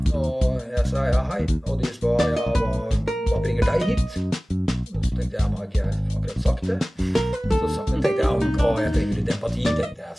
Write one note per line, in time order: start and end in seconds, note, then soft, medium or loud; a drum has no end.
0.06 0.13 D#2 medium
0.06 kick loud
0.06 closed hi-hat medium
0.14 0.28 D#2 medium
0.24 closed hi-hat medium
0.41 0.55 C2 medium
0.41 kick medium
0.41 closed hi-hat medium
0.59 closed hi-hat medium
0.77 kick medium
0.77 closed hi-hat medium
0.85 1.26 C2 medium
0.95 closed hi-hat medium
1.13 kick loud
1.13 closed hi-hat medium
1.31 closed hi-hat medium
1.39 1.46 D#2 medium
1.48 1.55 D#2 medium
1.48 kick medium
1.48 closed hi-hat medium
1.66 1.80 A#1 medium
1.66 closed hi-hat medium
1.83 snare loud
1.83 closed hi-hat medium
2.01 2.16 A#1 medium
2.01 closed hi-hat medium
2.19 2.33 D#2 medium
2.19 2.36 D5 medium
2.19 snare loud
2.19 closed hi-hat medium
2.36 2.53 D#5 loud
2.36 closed hi-hat medium
2.46 2.53 C2 medium
2.55 2.62 B1 medium
2.55 2.88 B4 medium
2.55 kick loud
2.55 closed hi-hat medium
2.65 2.78 B1 medium
2.73 closed hi-hat medium
2.91 3.05 G#1 medium
2.91 kick medium
2.91 snare soft
2.91 closed hi-hat medium
3.08 3.61 A#4 medium
3.08 closed hi-hat medium
3.26 kick medium
3.26 closed hi-hat medium
3.36 3.76 G#1 medium
3.45 closed hi-hat medium
3.62 3.80 B4 medium
3.62 kick loud
3.62 snare soft
3.62 closed hi-hat medium
3.80 4.30 D#5 medium
3.80 closed hi-hat medium
3.88 3.95 B1 medium
3.97 4.04 B1 medium
3.97 kick medium
3.97 closed hi-hat medium
4.16 4.29 F#2 medium
4.16 snare soft
4.16 closed hi-hat medium
4.32 snare medium
4.32 closed hi-hat medium
4.50 4.64 F#2 medium
4.50 closed hi-hat medium
4.68 4.82 B1 medium
4.68 snare loud
4.68 closed hi-hat medium
4.86 closed hi-hat medium
4.94 5.01 G#1 medium
5.03 5.10 B1 medium
5.03 kick loud
5.03 closed hi-hat medium
5.12 5.26 B1 medium
5.22 closed hi-hat medium
5.39 5.53 G#1 medium
5.39 kick loud
5.39 snare soft
5.39 closed hi-hat medium
5.56 closed hi-hat medium
5.75 kick medium
5.75 closed hi-hat medium
5.84 6.24 G#1 medium
5.92 closed hi-hat medium
6.10 closed hi-hat medium
6.28 snare soft
6.28 closed hi-hat medium
6.36 6.43 B1 medium
6.45 6.52 B1 medium
6.45 kick loud
6.45 closed hi-hat medium
6.62 6.76 F#2 medium
6.62 snare soft
6.62 closed hi-hat medium
6.81 snare loud
6.81 closed hi-hat medium
6.99 7.12 F#2 medium
6.99 kick medium
6.99 closed hi-hat medium
7.15 7.31 B1 medium
7.15 7.33 A#4 loud
7.15 snare loud
7.15 closed hi-hat medium
7.33 7.52 B4 medium
7.33 closed hi-hat medium
7.44 7.50 G#1 medium
7.51 7.59 D#2 medium
7.51 8.01 A4 medium
7.51 kick loud
7.51 closed hi-hat medium
7.61 7.75 D#2 medium
7.69 closed hi-hat medium
7.87 8.01 C2 medium
7.87 kick medium
7.87 closed hi-hat medium
8.04 8.41 G4 medium
8.04 closed hi-hat medium
8.23 kick medium
8.23 closed hi-hat medium
8.30 8.72 C2 medium
8.40 8.59 D#4 medium
8.40 closed hi-hat medium
8.58 8.77 D4 medium
8.58 kick medium
8.58 closed hi-hat medium
8.76 9.10 D#4 medium
8.76 closed hi-hat soft
8.85 8.92 D#2 medium
8.94 9.01 D#2 medium
8.94 kick medium
8.94 closed hi-hat medium
9.12 9.25 A#1 medium
9.12 closed hi-hat medium
9.30 snare medium
9.30 closed hi-hat medium
9.47 9.61 A#1 medium
9.47 snare soft
9.47 closed hi-hat soft
9.65 9.79 D#2 medium
9.65 9.83 D5 medium
9.65 snare medium
9.65 closed hi-hat medium
9.83 9.95 D#5 medium
9.83 closed hi-hat medium
9.92 9.95 C2 medium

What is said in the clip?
Og jeg sa ja, hei. Og de sa ja, hva, hva bringer deg hit? Så tenkte jeg, men har ikke jeg akkurat sagt det? Så men tenkte jeg, å, jeg trenger litt empati, tenkte jeg.